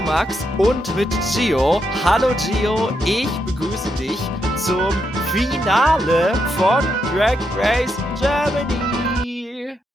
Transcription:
Already playing: clean electric guitar G4
0.04 fingered electric bass C2, clean electric guitar E4 G4, muted clean electric guitar stroke, snare, shekere
0.16 kick, shekere
0.28 snare, low agogo
0.39 fingered electric bass C2, clean electric guitar G3 B3 E4 G4, low conga, shekere
0.54 high conga
0.63 fingered electric bass G1, clean electric guitar F3 B3 D4 G4, kick, snare, low agogo, shekere
0.87 fingered electric bass D2, clean electric guitar F3 B3 G4, snare, low agogo, shekere
0.99 fingered electric bass F1, high conga, shekere
1.11 clean electric guitar F3 B3 D4 F4, kick, snare, shekere
1.15 clean electric guitar G4
1.34 fingered electric bass G1, clean electric guitar F3 B3 D4, snare, high conga, low conga, low agogo, shekere
1.38 clean electric guitar G4
1.58 kick, snare, shekere
1.70 fingered electric bass G1, snare, low agogo
1.82 clean electric guitar F3 B3 D4 G4, shekere
1.86 clean electric guitar G4
1.94 clean electric guitar B3 D4 G4, snare, shekere
2.05 fingered electric bass G1, clean electric guitar A4, kick, snare, shekere
2.17 fingered electric bass G1, snare, low agogo
2.29 fingered electric bass B1, clean electric guitar F3 B3 D4 G4, low conga, shekere
2.43 high conga
2.51 fingered electric bass C2, clean electric guitar G3 B3 E4 G4, kick, snare, low agogo, shekere
2.67 low conga
2.76 fingered electric bass G2, clean electric guitar G3 B3 E4 G4, snare, low agogo, shekere
2.89 fingered electric bass C3, high conga, shekere
3.00 clean electric guitar G3 B3 E4 G4, kick, snare, shekere
3.22 fingered electric bass C2, clean electric guitar G3 B3 E4 G4, snare, high conga, low conga, low agogo, shekere
3.48 kick, shekere
3.61 fingered electric bass B1, snare, low agogo
3.71 clean electric guitar B3 E4 G4, muted clean electric guitar stroke, shekere
3.83 fingered electric bass C2, clean electric guitar B3 E4 G4, snare, shekere
3.96 kick, shekere
4.07 snare, low agogo
4.18 fingered electric bass A1, clean electric guitar G3 B3 E4 G4, low conga, shekere
4.33 high conga
4.42 fingered electric bass D2, clean electric guitar F3 C4 D4 A4, kick, snare, low agogo, shekere
4.57 low conga
4.64 fingered electric bass A1, clean electric guitar F3 C4 D4 A4, snare, low agogo, shekere
4.79 fingered electric bass C2, clean electric guitar B4, high conga
4.90 clean electric guitar F3 D4 A4 C5, muted clean electric guitar stroke, kick, snare, shekere
5.03 clean electric guitar E4, high conga
5.13 fingered electric bass D2, clean electric guitar F3 C4 D4 A4, snare, low conga, low agogo, shekere
5.26 clean electric guitar C5, shekere
5.37 clean electric guitar D5, kick, shekere
5.50 fingered electric bass D2, clean electric guitar F4, snare, low agogo
5.62 clean electric guitar F3 C4 D4 A4, shekere
5.74 clean electric guitar C4 D4 A4 C5, snare
5.86 fingered electric bass D2, clean electric guitar D5, kick, shekere
5.98 fingered electric bass D2, clean electric guitar B4, snare, low agogo
6.09 fingered electric bass D2, clean electric guitar F3 C4 D4 C5, low conga, shekere
6.13 clean electric guitar A4
6.21 clean electric guitar A4, snare, high conga, shekere
6.31 fingered electric bass C2, clean electric guitar G3 B3 E4 B4, transistor combo organ C5 E5 B5, kick, snare, low agogo, shekere
6.36 clean electric guitar G4
6.45 clean electric guitar D4, low conga
6.57 fingered electric bass G2, clean electric guitar G3 B3 G4, snare, low agogo, shekere
6.61 clean electric guitar E4 G4
6.68 fingered electric bass C3, clean electric guitar B4, high conga, shekere
6.80 clean electric guitar G3 B3 E4 C5, kick, snare, shekere
6.84 clean electric guitar G4
6.93 clean electric guitar B4
7.03 fingered electric bass C2, clean electric guitar G3 B3 E4 A4, snare, high conga, low conga, low agogo, shekere
7.07 clean electric guitar G4
7.17 clean electric guitar G4
7.27 kick, shekere
7.39 fingered electric bass B1, snare, low agogo
7.50 clean electric guitar G3 B3 E4 G4, shekere
7.62 fingered electric bass C2, clean electric guitar B3 E4 G4, snare, shekere
7.74 kick, snare, shekere
7.86 snare, low agogo
7.98 fingered electric bass G#1, clean electric guitar G3 B3 E4 G4, low conga, shekere
8.11 high conga
8.21 fingered electric bass G1, clean electric guitar F3 B3 G4, transistor combo organ F5 G5, muted clean electric guitar stroke, kick, snare, low agogo, shekere
8.34 low conga
8.44 fingered electric bass D2, clean electric guitar F3 B3 D4 G4, snare, low agogo, shekere
8.56 fingered electric bass F1, high conga, shekere
8.69 clean electric guitar F3 B3 D4 G4, kick, snare, shekere
8.81 clean electric guitar E5
8.92 fingered electric bass G1, clean electric guitar F3 B3 D4 G4 D5, snare, high conga, low conga, low agogo, shekere
9.05 clean electric guitar C5
9.15 clean electric guitar B4, kick, snare, shekere

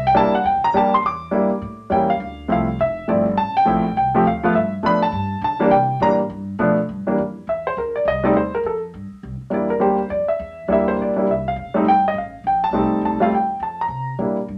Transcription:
Already playing: upright bass C2
0.07 grand piano G5
0.15 upright bass D2, grand piano G3 A#3 D4 E4 A5
0.33 grand piano F#5, muted upright bass stroke
0.44 upright bass E2, grand piano G5
0.55 upright bass C2
0.64 upright bass A#1, grand piano A#5
0.73 upright bass F2, grand piano G3 A#3 D4 G4 A5
0.94 grand piano C6
1.03 upright bass E2, grand piano D6
1.31 upright bass G2, grand piano G3 A#3 D4 E4
1.51 muted upright bass stroke
1.62 upright bass A2
1.90 upright bass E2, grand piano G3 A#3 C#4 E4 G5
2.10 grand piano F5
2.20 upright bass D2
2.48 upright bass C2, grand piano F3 A3 C4 E4 F5
2.79 upright bass F1, grand piano E5
3.08 upright bass G1, grand piano F3 A3 C4 E4 D5
3.37 upright bass A1, grand piano A5
3.57 grand piano G5
3.65 upright bass A#1, grand piano F3 A3 C4 E4
3.96 upright bass C2, grand piano G5
4.14 grand piano F3 A3 C4 G4
4.25 upright bass D2, grand piano F5
4.43 grand piano F3 A3 B3 F4
4.53 upright bass G2, grand piano E5
4.83 upright bass A2, grand piano F3 A3 B3 D4 B5
5.03 grand piano A5
5.12 upright bass G2
5.41 upright bass D3, grand piano A5
5.59 grand piano E3 G3 A#3 D4, muted upright bass stroke
5.70 upright bass C3, grand piano G5
6.00 upright bass A2, grand piano E3 G3 A#3 D4 A#5
6.30 upright bass G2
6.59 upright bass B2, grand piano F3 A3 B3 D4
6.89 upright bass G2
7.07 grand piano E3 G3 A#3 D4, muted upright bass stroke
7.18 upright bass F2
7.47 upright bass E2, grand piano E5
7.67 grand piano C5
7.77 upright bass D2, grand piano A#4
7.96 grand piano D5
8.05 upright bass C2, grand piano D#5
8.24 grand piano G3 A3 C4 D#4 D5
8.32 upright bass D#2, grand piano B4
8.37 grand piano C5
8.55 grand piano A#4
8.63 upright bass F2, grand piano A4
8.94 upright bass G2
9.12 muted upright bass stroke
9.23 upright bass C2
9.41 muted upright bass stroke
9.50 upright bass E2, grand piano G3 A#3 D4 E4 D5
9.70 grand piano A#4
9.80 upright bass D2, grand piano G3 A#3 D4 G4 C5
10.10 upright bass F2, grand piano D5
10.28 grand piano E5, muted upright bass stroke
10.39 upright bass E2
10.68 upright bass D2, grand piano G3 A#3 D4 E4
10.73 grand piano E5
10.88 grand piano C5
10.97 upright bass A#1
11.02 grand piano D5
11.16 grand piano G3 A#3 D4 E4
11.27 upright bass C2
11.31 grand piano E5
11.48 grand piano F5
11.56 upright bass F1
11.74 grand piano G3 A3 C4 D#4, muted upright bass stroke
11.85 upright bass G1, grand piano G5
12.08 grand piano D#5
12.14 upright bass A1
12.18 grand piano F5
12.44 upright bass A#1, grand piano G5
12.64 grand piano A5
12.71 upright bass C2, grand piano G3 A3 C4 D#4
12.90 muted upright bass stroke
13.01 upright bass D2
13.05 grand piano A5
13.11 upright bass C2
13.20 upright bass A1, grand piano G3 A3 C4 F4 F5
13.30 upright bass D#2
13.35 grand piano G5
13.60 upright bass F2, grand piano A5
13.81 grand piano A#5
13.88 upright bass C3
14.19 upright bass A#2, grand piano G3 A#3 D4 E4
14.48 upright bass G2

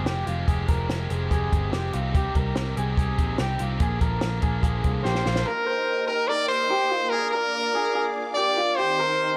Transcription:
0.05 picked electric bass F1, overdriven electric guitar F3 G#3 C4 G4, clean electric guitar G4, snare, closed hi-hat
0.26 picked electric bass F1, overdriven electric guitar F3 G#3 C4 G4, clean electric guitar F4, closed hi-hat
0.48 picked electric bass F1, overdriven electric guitar F2 C3 F3 G#3 C4 G4, clean electric guitar G#4, kick, closed hi-hat
0.68 picked electric bass F1, clean electric guitar A#4, kick, closed hi-hat
0.89 picked electric bass F1, overdriven electric guitar F3 G#3 C4 G4, snare, closed hi-hat
1.10 picked electric bass F1, clean electric guitar G#4, closed hi-hat
1.31 picked electric bass F1, overdriven electric guitar F2 C3 F3 G#3 C4 G4, clean electric guitar G#4, kick, closed hi-hat
1.52 picked electric bass G1, kick, closed hi-hat
1.72 picked electric bass F1, overdriven electric guitar F3 G#3 C4 G4, clean electric guitar G4, snare, closed hi-hat
1.93 picked electric bass C2, overdriven electric guitar C4 D#4 G4, clean electric guitar F4, closed hi-hat
2.13 overdriven electric guitar C3 G3 C4 D#4 G4, clean electric guitar G4, kick, closed hi-hat
2.35 picked electric bass C2, clean electric guitar A#4, kick, closed hi-hat
2.56 picked electric bass C2, overdriven electric guitar G3 C4 D#4 G4, snare, closed hi-hat
2.76 picked electric bass C2, overdriven electric guitar C4 D#4 G4, clean electric guitar G#4, closed hi-hat
2.96 picked electric bass C2, overdriven electric guitar C3 C4 D#4 G4, clean electric guitar G#4, kick, closed hi-hat
3.18 picked electric bass A#1, kick, closed hi-hat
3.38 picked electric bass C2, overdriven electric guitar G3 C4 D#4 G4, clean electric guitar G4, snare, closed hi-hat
3.59 picked electric bass C2, overdriven electric guitar C4 D#4 G4, clean electric guitar F4, closed hi-hat
3.80 picked electric bass A#1, overdriven electric guitar A#2 D3 F3 A#3 D4, clean electric guitar G#4, kick, closed hi-hat
4.01 picked electric bass A#1, clean electric guitar A#4, kick, closed hi-hat
4.21 picked electric bass A#1, overdriven electric guitar D3 F3 A#3 D4, snare, closed hi-hat
4.41 picked electric bass A#1, overdriven electric guitar F3 A#3 D4, clean electric guitar G#4, kick, closed hi-hat
4.62 picked electric bass A#1, overdriven electric guitar A#2 D3 F3 A#3 D4, clean electric guitar G#4, kick, closed hi-hat
4.84 picked electric bass C2, kick, closed hi-hat
5.03 picked electric bass A#1, overdriven electric guitar D3 F3 A#3 D4, clean electric guitar G4, trumpet C5, snare
5.15 snare
5.26 picked electric bass A#1, overdriven electric guitar F3 A#3 D4, clean electric guitar F4, snare
5.36 snare
5.46 clean electric guitar A#4, string machine A#4 D#5 G5 D#6, trumpet A#4
5.66 clean electric guitar C5
6.07 trumpet A#4, clean electric guitar A#4
6.28 clean electric guitar A#4, trumpet D5
6.48 trumpet C5
6.70 clean electric guitar G4
6.91 clean electric guitar F4
7.09 clean electric guitar G#4, trumpet A#4, string machine D5 F5 D6
7.31 trumpet A#4, clean electric guitar A#4
7.75 clean electric guitar G#4
7.95 clean electric guitar G#4
8.34 clean electric guitar G4, trumpet D5
8.57 clean electric guitar F4
8.76 clean electric guitar G4, trumpet C5
8.80 string machine D#4 C5 G5
9.00 clean electric guitar A#4

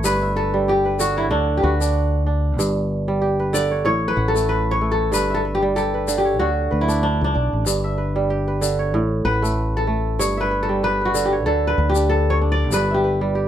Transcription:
Already playing: kora A3 C#5 F#5
0.04 fingered electric bass G1, kora G2 B4, shaker
0.22 kora E5
0.36 kora A4 B4
0.54 kora G3
0.68 kora G4
0.85 kora B4
0.99 kora D3 F#4, shaker
1.17 kora E4 C#5
1.31 fingered electric bass D2, kora D3 D4
1.57 kora G4
1.62 fingered electric bass D2, kora F#4 B4
1.81 kora D4, shaker
2.27 kora D4
2.59 fingered electric bass G1, kora G2, shaker
3.08 kora G3
3.22 kora G4
3.40 kora B4
3.53 kora D3 D5, shaker
3.71 kora C#5
3.85 fingered electric bass A1, kora A2 C#5
4.08 kora B4
4.17 fingered electric bass A1, kora F#5
4.28 kora A4
4.35 kora A3, shaker
4.49 kora B4
4.71 kora C#5
4.81 kora A3
4.92 kora A4
5.12 fingered electric bass G1, kora G2 B4, shaker
5.30 kora E5
5.34 kora A4
5.45 kora B4
5.55 kora G4
5.62 kora G3
5.76 kora G4 A4, shaker
5.94 kora B4
6.08 kora D3, shaker
6.18 kora G4
6.25 kora C#5
6.39 fingered electric bass D2, kora D3 F#4
6.71 fingered electric bass D2, kora B4
6.81 kora E4
6.88 kora D4, shaker
7.03 kora D4
7.21 fingered electric bass C#2, kora D4
7.34 fingered electric bass B1, kora D4
7.53 fingered electric bass A1
7.66 fingered electric bass G1, kora G2, shaker
7.84 kora E5
7.98 kora B4
8.16 kora G3
8.30 kora G4
8.48 kora B4
8.61 kora D3, shaker
8.79 kora C#5
8.93 fingered electric bass A1, kora A2
9.25 fingered electric bass A1, kora B4 F#5
9.42 kora A3, shaker
9.77 kora A4
9.87 kora A3
10.19 fingered electric bass G1, kora G2 C#5, shaker
10.37 kora B4 E5
10.51 kora B4
10.63 kora A4
10.69 kora G3
10.83 kora G4 B4
11.01 kora B4
11.05 kora F#4
11.14 kora D3, shaker
11.25 kora G4
11.32 kora C#5
11.46 fingered electric bass D2, kora D3 A4
11.67 kora B4
11.78 fingered electric bass D2, kora B4
11.89 kora G4
11.95 kora D4, shaker
12.09 kora A4
12.30 kora C#5
12.41 kora D4
12.52 kora D5
12.72 fingered electric bass G1, kora G2 B4, shaker
12.91 kora G4 E5
13.04 kora B4
13.21 kora G3
13.35 kora G4

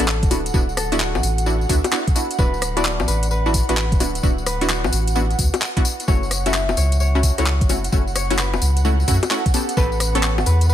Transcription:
Already playing: harp C#5, ambient pad F#5
0.00 sub bass A1, harp A4
0.08 clap, tambourine
0.23 sub bass D1, kick, closed hi-hat, tambourine
0.31 synth stab B3 D4 E4 F#4, open hi-hat, tambourine, high bongo
0.46 closed hi-hat, tambourine
0.54 sub bass D1, synth stab B3 D4 E4 F#4, kick, tambourine
0.69 tambourine
0.77 harp A4, cross-stick, open hi-hat, tambourine
0.92 synth stab B3 D4 E4 F#4, closed hi-hat, tambourine
1.00 harp F#4, clap, tambourine
1.15 sub bass B1, tambourine, high bongo
1.23 sub bass A1, open hi-hat, tambourine
1.38 closed hi-hat, tambourine
1.46 synth stab B3 D4 E4 F#4, tambourine
1.61 tambourine
1.69 sub bass D2, synth stab B3 D4 E4 F#4, kick, open hi-hat, tambourine
1.84 cross-stick, closed hi-hat, tambourine, high bongo
1.92 synth stab B3 D4 E4 F#4, clap, tambourine
2.07 kick, closed hi-hat, tambourine
2.15 synth stab B3 D4 E4 F#4, open hi-hat, tambourine
2.31 closed hi-hat, tambourine
2.38 sub bass D1, synth stab B3 D4 E4 F#4, harp B4, kick, tambourine
2.54 tambourine
2.62 cross-stick, open hi-hat, tambourine
2.77 synth stab B3 D4 E4 F#4, harp D5, closed hi-hat, tambourine
2.85 clap, tambourine
3.00 sub bass B1, tambourine, high bongo
3.08 sub bass A1, harp B4, open hi-hat, tambourine
3.23 closed hi-hat, tambourine
3.31 harp B4, tambourine
3.46 synth stab B3 D4 E4 F#4, tambourine
3.54 kick, open hi-hat, tambourine
3.69 sub bass A1, synth stab B3 D4 E4 F#4, harp B4, cross-stick, closed hi-hat, tambourine
3.77 clap, tambourine
3.92 sub bass D1, kick, closed hi-hat, tambourine
4.00 synth stab B3 D4 E4 F#4, open hi-hat, tambourine, high bongo
4.15 closed hi-hat, tambourine
4.23 sub bass D1, synth stab B3 D4 E4 F#4, kick, tambourine
4.38 tambourine
4.46 harp B4, cross-stick, open hi-hat, tambourine
4.61 synth stab B3 D4 E4 F#4, closed hi-hat, tambourine
4.69 harp F#4, clap, tambourine
4.84 sub bass B1, tambourine, high bongo
4.92 sub bass A1, open hi-hat, tambourine
5.07 closed hi-hat, tambourine
5.15 synth stab B3 D4 E4 F#4, tambourine
5.31 closed hi-hat, tambourine
5.39 sub bass D2, kick, open hi-hat, tambourine
5.54 cross-stick, closed hi-hat, tambourine, high bongo
5.62 clap, tambourine
5.77 synth stab B3 D4 E4 F#4, kick, closed hi-hat, tambourine
5.85 open hi-hat, tambourine
6.00 closed hi-hat, tambourine
6.08 sub bass F#1, synth stab A3 C#4 E4 F#4, harp C#5, ambient pad F#5, kick, tambourine
6.23 tambourine
6.31 cross-stick, open hi-hat, tambourine
6.46 synth stab A3 C#4 E4 F#4, harp E5, closed hi-hat, tambourine
6.54 clap, tambourine
6.69 sub bass E1, tambourine, high bongo
6.77 sub bass C#2, harp C#5, open hi-hat, tambourine
6.92 closed hi-hat, tambourine
7.00 harp C#5, tambourine
7.15 synth stab A3 C#4 E4 F#4, tambourine
7.23 kick, open hi-hat, tambourine
7.38 sub bass C#2, synth stab A3 C#4 E4 F#4, harp C#5, cross-stick, closed hi-hat, tambourine
7.46 clap, tambourine
7.61 sub bass F#1, kick, closed hi-hat, tambourine
7.69 synth stab A3 C#4 E4 F#4, open hi-hat, tambourine, high bongo
7.84 closed hi-hat, tambourine
7.92 sub bass F#1, synth stab A3 C#4 E4 F#4, kick, tambourine
8.07 tambourine
8.15 harp C#5, cross-stick, open hi-hat, tambourine
8.30 synth stab A3 C#4 E4 F#4, closed hi-hat, tambourine
8.38 harp B4, clap, tambourine
8.54 sub bass E1, tambourine, high bongo
8.62 sub bass C#2, open hi-hat, tambourine
8.77 closed hi-hat, tambourine
8.85 synth stab A3 C#4 E4 F#4, tambourine
9.00 tambourine
9.08 sub bass F#2, synth stab A3 C#4 E4 F#4, kick, open hi-hat, tambourine
9.23 cross-stick, closed hi-hat, tambourine, high bongo
9.31 synth stab A3 C#4 E4 F#4, clap, tambourine
9.46 kick, closed hi-hat, tambourine
9.54 synth stab B3 C#4 G4 A4, open hi-hat, tambourine
9.69 closed hi-hat, tambourine
9.77 sub bass A1, synth stab B3 C#4 G4 A4, harp B4, kick, tambourine
9.92 tambourine
10.00 cross-stick, open hi-hat, tambourine
10.15 synth stab B3 C#4 G4 A4, harp C#5, closed hi-hat, tambourine
10.23 clap, tambourine
10.38 sub bass G1, tambourine, high bongo
10.46 sub bass E2, harp B4, open hi-hat, tambourine
10.61 closed hi-hat, tambourine
10.69 harp B4, tambourine

